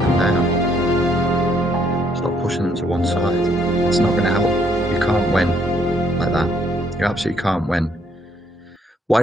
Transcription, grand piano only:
\new Staff \with { instrumentName = "Grand piano" } { \time 3/4 \key f \minor \tempo 4 = 62 f,16 c16 c'16 f'16 aes'16 c''16 f''16 aes''16 f''16 aes'16 f'16 c16 | <f, f c' f' aes' f''>2.~ | <f, f c' f' aes' f''>2. | }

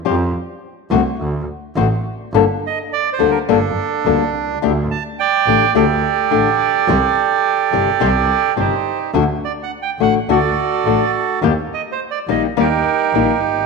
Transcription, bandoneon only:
\new Staff \with { instrumentName = "Bandoneon" } { \time 4/4 \key d \phrygian \tempo 4 = 106 << { r1 | \key g \minor r8 ees''8 \tuplet 3/2 { d''8 c''8 bes'8 } a'4. r8 | r8 a''8 g''4 d''2~ | d''2. c''8. r16 |
\tuplet 3/2 { r8. d''8 fis''16~ fis''16 g''8 fis''8. } d''4. r8 | \tuplet 3/2 { r8. ees''8 c''16~ c''16 d''8 ees''8. } bes'4. r8 | } \\ { r1 | r2 d'2 | r4 d''4 <g' a'>2~ | <g' a'>2. <ees' g'>4 |
r2 <fis' a'>2 | r2 <ees' g'>2 | } >> }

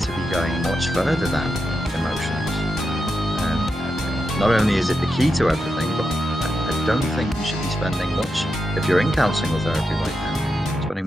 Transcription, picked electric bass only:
\new Staff \with { instrumentName = "Picked electric bass" } { \clef bass \time 6/8 \key aes \major \tempo 4. = 66 f,,8 c,8 f,,8 c,8 f,,8 g,,8 | aes,,8 ees,8 aes,,8 ees,8 aes,,8 aes,,8 | f,,8 c,8 f,,8 c,8 f,,8 f,,8 | ees,8 bes,8 ees,8 bes,,8 ees,8 ees,8 |
aes,,4 aes,,8 ees,8 aes,,8 aes,,8 | aes,,8 aes,,8 aes,,4 c,8 des,8 | }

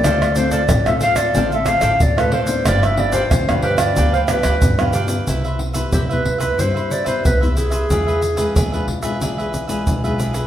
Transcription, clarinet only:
\new Staff \with { instrumentName = "Clarinet" } { \time 4/4 \key c \major \tempo 4 = 91 d''8 c''16 d''8 e''16 f''16 d''8 e''16 f''8 d''16 b'16 c''8 | d''16 e''16 d''16 c''8. b'16 d''8 c''16 b'4 r8 | r4 g'16 b'8 b'16 c''8 d''16 c''16 b'8 aes'8~ | aes'4. r2 r8 | }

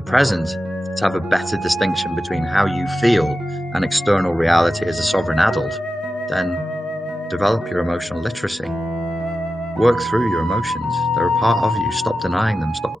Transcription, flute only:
\new Staff \with { instrumentName = "Flute" } { \time 4/4 \key fis \major \tempo 4 = 56 cis''4 gis''4 fis''4 eis''4 | dis''2.~ dis''8. r16 | e''4 b''4 ais''4. gis''8 | }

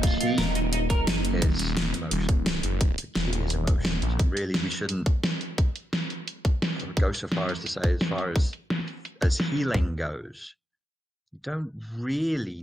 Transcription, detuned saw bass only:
\new Staff \with { instrumentName = "Detuned saw bass" } { \clef bass \time 4/4 \key ees \minor \tempo 4 = 173 ges,,8 r8 ees,,4. ees,,8 ges,,4 | ees,,8 ees,,4 r8 ees,,4. ges,,8~ | ges,,8 r8 ees,,2~ ees,,8 bes,,8 | r1 |
r1 | r1 | r1 | r1 |
r1 | }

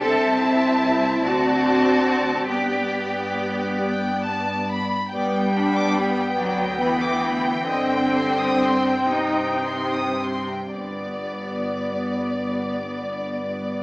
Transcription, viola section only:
\new Staff \with { instrumentName = "Viola section" } { \time 6/8 \key g \major \tempo 4. = 46 c'4. c'4. | b2~ b8. r16 | b8 d'8 b2 | c'4. ees'8. r8. |
b2. | }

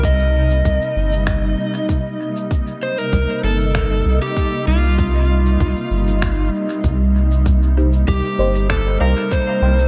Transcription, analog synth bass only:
\new Staff \with { instrumentName = "Analog synth bass" } { \clef bass \time 4/4 \key c \dorian \tempo 4 = 97 c,4 c,8 g,,4 r4. | r4 c,8 g,,4 c,8 r8 c,8~ | c,4 c,8 g,,4 r8 c,4~ | c,4 c,8 g,,4 c,8 r8 c,8 | }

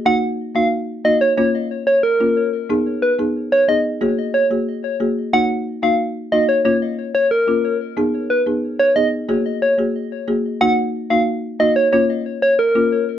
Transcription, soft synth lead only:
\new Staff \with { instrumentName = "Soft synth lead" } { \time 4/4 \key ees \minor \tempo 4 = 91 ges''16 r8 f''16 r8 ees''16 des''16 des''16 r8 des''16 bes'8. r16 | r8 ces''16 r8 des''16 ees''16 r8. des''16 r4 r16 | ges''16 r8 f''16 r8 ees''16 des''16 des''16 r8 des''16 bes'8. r16 | r8 ces''16 r8 des''16 ees''16 r8. des''16 r4 r16 |
ges''16 r8 f''16 r8 ees''16 des''16 des''16 r8 des''16 bes'8. r16 | }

